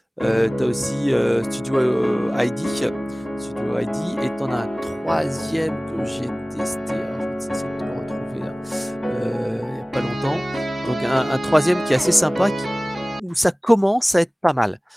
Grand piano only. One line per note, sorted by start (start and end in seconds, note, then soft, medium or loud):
0.21 2.60 C#2 medium
0.21 2.60 C#3 soft
0.21 0.50 G#3 medium
0.21 0.50 C#4 medium
0.21 0.50 E4 medium
0.21 0.50 C#5 medium
0.51 0.80 G#3 medium
0.51 0.80 C#4 medium
0.51 0.80 E4 medium
0.51 0.80 B4 medium
0.82 1.10 G#3 medium
0.82 1.10 C#4 medium
0.82 1.11 E4 medium
0.82 1.11 C#5 medium
1.12 1.40 G#3 medium
1.12 1.41 C#4 medium
1.12 1.41 E4 medium
1.12 1.41 C#5 medium
1.42 1.71 G#3 medium
1.42 1.71 C#4 medium
1.42 1.71 E4 medium
1.42 1.71 C#5 medium
1.73 2.01 G#3 medium
1.73 2.01 C#4 medium
1.73 2.02 E4 medium
1.73 2.02 C#5 medium
2.03 2.31 G#3 medium
2.03 2.32 C#4 medium
2.03 2.32 E4 medium
2.03 2.32 C#5 medium
2.33 2.62 G#3 medium
2.33 2.62 C#4 medium
2.33 2.62 E4 medium
2.33 2.63 C#5 medium
2.64 5.03 C#2 medium
2.64 5.03 C#3 medium
2.64 2.93 G#3 medium
2.64 2.93 C#4 medium
2.64 2.93 E4 medium
2.64 2.93 C#5 medium
2.94 3.23 G#3 medium
2.94 3.23 C#4 medium
2.94 3.23 E4 medium
2.94 3.23 C#5 medium
3.25 3.54 G#3 medium
3.25 3.54 C#4 medium
3.25 3.54 E4 medium
3.25 3.54 C#5 medium
3.55 3.84 G#3 medium
3.55 3.84 C#4 medium
3.55 3.84 E4 medium
3.55 3.84 C#5 medium
3.55 3.71 F#5 medium
3.73 3.85 E5 medium
3.87 4.15 G#3 medium
3.87 4.15 C#4 medium
3.87 4.15 E4 medium
3.87 4.15 E5 medium
3.87 4.15 G#5 medium
4.16 4.45 G#3 medium
4.16 4.45 C#4 medium
4.16 4.45 E4 medium
4.16 4.45 C#5 medium
4.16 4.45 G#5 medium
4.47 4.76 G#3 medium
4.47 4.76 C#4 medium
4.47 4.76 E4 medium
4.47 4.76 F#4 medium
4.47 4.75 B5 medium
4.77 5.06 G#3 medium
4.77 5.06 C#4 medium
4.77 5.06 E4 medium
4.77 5.06 C#5 medium
4.77 5.06 C#6 medium
5.07 7.47 F#1 medium
5.07 7.46 F#2 medium
5.07 5.36 A3 medium
5.07 5.36 C#4 medium
5.07 5.36 F#4 medium
5.07 5.36 C#5 medium
5.38 5.66 A3 medium
5.38 5.67 C#4 medium
5.38 5.67 F#4 medium
5.38 5.67 C#5 medium
5.68 5.96 A3 medium
5.68 5.97 C#4 medium
5.68 5.97 F#4 medium
5.68 5.97 C#5 medium
5.98 6.27 A3 medium
5.98 6.27 C#4 medium
5.98 6.27 F#4 medium
5.98 6.27 C#5 medium
6.28 6.57 A3 medium
6.28 6.57 C#4 medium
6.28 6.58 F#4 medium
6.28 6.58 C#5 medium
6.59 6.87 A3 medium
6.59 6.87 C#4 medium
6.59 6.88 F#4 medium
6.59 6.88 C#5 medium
6.89 7.17 A3 medium
6.89 7.17 C#4 medium
6.89 7.18 F#4 medium
6.89 7.18 C#5 loud
7.19 7.48 A3 medium
7.19 7.48 C#4 medium
7.19 7.48 F#4 medium
7.19 7.48 C#5 medium
7.50 9.89 F#1 medium
7.50 9.89 F#2 medium
7.50 7.78 A3 medium
7.50 7.79 C#4 medium
7.50 7.79 F#4 medium
7.50 7.79 C#5 medium
7.80 8.08 A3 medium
7.80 8.09 C#4 medium
7.80 8.09 F#4 medium
7.80 8.09 D#5 medium
8.10 8.39 A3 medium
8.10 8.39 C#4 medium
8.10 8.39 F#4 medium
8.10 8.40 C#5 medium
8.41 8.69 A3 medium
8.41 8.70 C#4 medium
8.41 8.70 F#4 medium
8.41 8.70 C#5 medium
8.71 9.00 A3 medium
8.71 9.00 C#4 medium
8.71 9.00 F#4 medium
8.71 9.00 C#5 medium
9.03 9.31 A3 medium
9.03 9.31 C#4 medium
9.03 9.31 F#4 medium
9.03 9.31 B4 medium
9.32 9.61 G#5 soft
9.62 9.79 A5 medium
9.80 10.09 F#5 medium
9.93 12.32 C#2 soft
9.93 12.32 C#3 soft
9.93 10.21 G#3 medium
9.93 10.22 C#4 medium
9.93 10.22 E4 medium
9.93 10.22 C#5 medium
10.23 10.52 G#3 medium
10.23 10.52 C#4 medium
10.23 10.52 E4 soft
10.23 10.52 C#5 medium
10.53 10.82 G#3 medium
10.53 10.82 C#4 medium
10.53 10.82 E4 medium
10.53 10.83 C#5 medium
10.84 11.12 G#3 medium
10.84 11.12 C#4 medium
10.84 11.12 E4 medium
10.84 11.13 C#5 medium
11.14 11.42 G#3 medium
11.14 11.42 C#4 medium
11.14 11.43 E4 medium
11.14 11.43 C#5 medium
11.44 11.73 G#3 medium
11.44 11.73 C#4 medium
11.44 11.73 E4 medium
11.44 11.73 C#5 medium
11.74 12.03 G#3 medium
11.74 12.03 C#4 medium
11.74 12.03 E4 medium
11.74 12.04 D#5 medium
12.04 12.34 G#3 loud
12.04 12.34 C#4 medium
12.04 12.34 E4 medium
12.04 12.34 B4 loud
12.36 13.21 C#2 medium
12.36 13.21 C#3 soft
12.36 12.64 G#3 medium
12.36 12.64 C#4 medium
12.36 12.64 E4 medium
12.36 12.65 C#5 medium
12.65 12.94 G#3 medium
12.65 12.95 C#4 medium
12.65 12.95 E4 medium
12.65 12.95 C#5 medium
12.97 13.21 G#3 medium
12.97 13.21 C#4 medium
12.97 13.21 E4 medium
12.97 13.21 C#5 medium